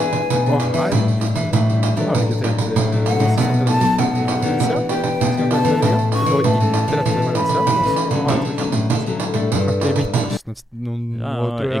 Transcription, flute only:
Already playing: G#5
3.06 F#5
3.38 F#5
3.67 A5
3.99 F#5
4.90 G5
5.52 A5
5.84 A5
6.13 C#6
6.45 A5
7.36 B5

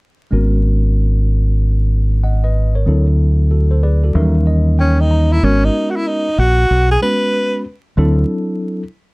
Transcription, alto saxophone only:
4.80 C#4
5.00 D#4
5.32 E4
5.44 C#4
5.64 D#4
5.91 F#4
5.96 E4
6.07 D#4
6.39 F#4
6.91 G#4
7.02 B4

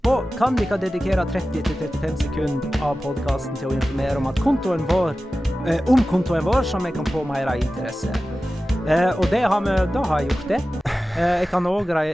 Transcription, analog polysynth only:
0.03 A3 C#4 G#4 B4
0.47 F#5 A5
0.59 F#5
0.74 C#5 E5
1.01 A4 C#5
1.12 A3 C#4 D4 A#4
1.20 B4
2.20 A3 D4 F#4 B4
3.28 A3 E4 G4 C5
4.36 A3 C#4 G#4 B4
5.45 A3 C#4 D4 B4
6.52 A3 D4 F#4 B4
7.07 F#4 A4
7.23 G#4 B4
7.50 B4 D5
7.61 A3 E4 G4 C5
8.69 A3 C#4 G#4 B4
9.24 A4 C#5
9.50 C#5 E5
9.65 G#4 B4
9.76 A3 C#4 D4 B4

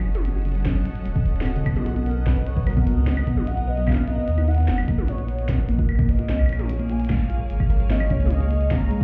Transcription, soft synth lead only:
2.06 A#4
2.26 B4
2.46 C#5
2.67 A#4
3.07 D#5
3.47 F#5
3.68 D#5
3.88 F5
4.08 D#5
4.48 F#5
5.08 C#5
5.49 A#4
6.09 D#5
6.49 C#5
6.90 G#5
7.10 F5
7.90 D#5
8.11 C#5
8.31 D#5
8.71 A#5

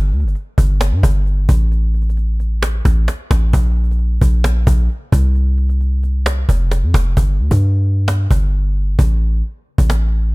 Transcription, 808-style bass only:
Already playing: G1
0.12 D2
0.24 G1
0.58 G1
0.92 G2
1.03 G1
1.49 A1
2.85 A1
3.31 A1
3.53 A#1
4.21 A#1
4.67 A#1
5.12 C2
6.49 F1
6.83 F2
6.94 F1
7.17 G1
7.40 D2
7.51 G2
8.31 G1
8.99 A1
9.78 A1

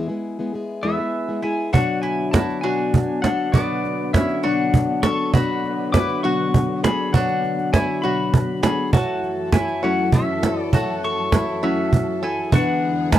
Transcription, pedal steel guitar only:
0.83 E5
1.44 G#5
1.73 F#5
2.02 G#5
2.31 A5
2.61 G#5
3.22 F#5
3.52 D5
4.13 E5
4.44 F#5
5.03 C#6
5.34 B5
5.92 D6
6.23 C#6
6.84 B5
7.13 F#5
7.73 G#5
8.02 B5
8.63 B5
8.93 A5
9.54 G#5
9.84 F#5
10.13 E5
10.60 D5
10.73 A5
11.04 C#6
11.64 E5
12.24 G#5
12.55 F#5
13.13 G#5

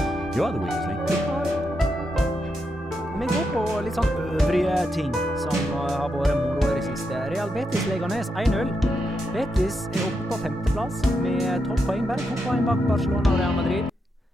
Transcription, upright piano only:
Already playing: E3 G3 D4 G5
0.62 G5
0.68 F#5
0.98 C#5
1.06 D5
1.43 E3 G3 D4
1.79 E5
2.16 E3 G3 E4 C5
2.91 A4
3.27 B4
4.03 C5
4.39 E3 G#3 D4 D5
5.13 B4
6.24 D5
6.61 A2 E3 C#4 C#5
8.46 A2 E3 C#4
8.83 A2 E3 C#4
11.03 C3 E3 A#3
12.50 C3 E3 A#3
13.25 F1 F2
13.63 C3

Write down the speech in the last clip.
You are the weakest link. Goodbye. vi går på litt sånn øvrige ting som eh, har vært moro i det siste. Real Betis Leganes 1-0. Betis er oppe på femteplass med tolv poeng. Bare to poeng bak Barcelona og Real Madrid.